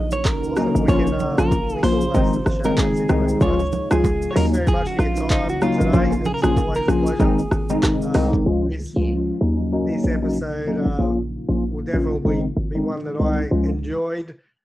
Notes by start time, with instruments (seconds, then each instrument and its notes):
Already playing: 808-style bass A#1, ambient pad C#3 F#3 A#3 D#4, clean electric guitar D#5
0.11 clean electric guitar C#5, low bongo, shaker
0.25 clean electric guitar A#4, kick, clap, high bongo, shaker
0.43 808-style bass C#2, shaker
0.56 tine electric piano F#3 A#3 C#4 D#4, cross-stick, low bongo, shaker
0.75 808-style bass G#1, shaker
0.88 808-style bass A#1, tine electric piano F3 A#3 C#4 F4, ambient pad F3 F4, clean electric guitar C#5, kick, low conga, shaker
1.07 high bongo, shaker
1.19 low bongo, low conga, shaker
1.38 808-style bass A#1, tine electric piano F3 A#3 C#4 F4, clean electric guitar A#4, cross-stick, shaker
1.51 kick, high bongo, shaker
1.69 shaker
1.83 808-style bass A#1, tine electric piano F3 A#3 C#4 F4, clean electric guitar C5, cross-stick, open hi-hat, shaker
2.01 shaker
2.14 808-style bass G#1, ambient pad C3 D#3 G#3 D#4, tine electric piano D#3 G#3 C4 D#4, kick, low conga, shaker
2.33 shaker
2.46 808-style bass G#1, cross-stick, high bongo, shaker
2.64 tine electric piano D#3 G#3 C4 D#4, clean electric guitar A#4, low bongo, shaker
2.78 clean electric guitar G#4, kick, clap, high bongo, shaker
2.96 shaker
3.09 808-style bass C2, tine electric piano D#3 G#3 C4 D#4, cross-stick, low bongo, shaker
3.28 shaker
3.41 808-style bass C#2, ambient pad C#3, tine electric piano F3 G#3 C#4 F4, clean electric guitar C#5, kick, low conga, shaker
3.59 high bongo, shaker
3.72 low bongo, low conga, shaker
3.91 808-style bass C#2, tine electric piano F3 G#3 C#4 F4, clean electric guitar G#4, cross-stick, shaker
4.04 kick, high bongo, shaker
4.22 shaker
4.31 clean electric guitar C#5
4.35 808-style bass D#2, tine electric piano F#3 A#3 C#4 D#4, ambient pad F#3 A#3 D#4, clean electric guitar A#4, open hi-hat, shaker
4.54 shaker
4.67 clean electric guitar G#4, kick, low conga, shaker
4.86 clean electric guitar F#4, shaker
4.99 808-style bass A#1, clean electric guitar F4, cross-stick, high bongo, shaker
5.16 low bongo, shaker
5.30 clean electric guitar D#4, kick, clap, high bongo, shaker
5.49 808-style bass C#2, clean electric guitar F#4, shaker
5.61 tine electric piano F#3 A#3 C#4 D#4, clean electric guitar F4, cross-stick, low bongo, shaker
5.80 808-style bass G#1, shaker
5.93 808-style bass A#1, tine electric piano F3 A#3 C#4 F4, ambient pad F3 F4, kick, low conga, shaker
6.12 high bongo, shaker
6.25 clean electric guitar G#4, low bongo, low conga, shaker
6.34 clean electric guitar A#4
6.42 808-style bass A#1, tine electric piano F3 A#3 C#4 F4, clean electric guitar G#4, cross-stick, shaker
6.57 kick, high bongo, shaker
6.75 clean electric guitar A#4, shaker
6.88 808-style bass A#1, tine electric piano F3 A#3 C#4 F4, clean electric guitar G#4, cross-stick, shaker
7.06 shaker
7.20 808-style bass G#1, ambient pad C3 D#3 G#3 D#4, tine electric piano D#3 G#3 C4 D#4, kick, low conga, shaker
7.39 shaker
7.51 808-style bass G#1, cross-stick, high bongo, shaker
7.69 tine electric piano D#3 G#3 C4 D#4, low bongo, shaker
7.83 kick, cross-stick, clap, high bongo, shaker
8.02 shaker
8.14 808-style bass C2, tine electric piano D#3 G#3 C4 D#4, cross-stick, open hi-hat, low bongo, shaker
8.33 kick, shaker
8.46 808-style bass C#2, ambient pad C#3, tine electric piano F3 G#3 C#4 F4
8.96 808-style bass C#2, tine electric piano F3 G#3 C#4 F4
9.41 808-style bass D#2, tine electric piano F#3 A#3 C#4 D#4, ambient pad F#3 A#3 D#4
9.72 tine electric piano F#3 A#3 C#4 D#4
10.04 808-style bass A#1
10.22 tine electric piano F#3 A#3 C#4 D#4
10.54 808-style bass C#2
10.67 tine electric piano F#3 A#3 C#4 D#4
10.86 808-style bass G#1
10.99 808-style bass A#1, tine electric piano F3 A#3 C#4 F4, ambient pad F3 F4
11.48 808-style bass A#1, tine electric piano F3 A#3 C#4 F4
11.93 808-style bass A#1, tine electric piano F3 A#3 C#4 F4
12.25 808-style bass G#1, ambient pad C3 D#3 G#3 D#4, tine electric piano D#3 G#3 C4 D#4
12.57 808-style bass G#1
12.75 tine electric piano D#3 G#3 C4 D#4
13.20 808-style bass C2, tine electric piano D#3 G#3 C4 D#4
13.51 808-style bass C#2, ambient pad C#3, tine electric piano F3 G#3 C#4 F4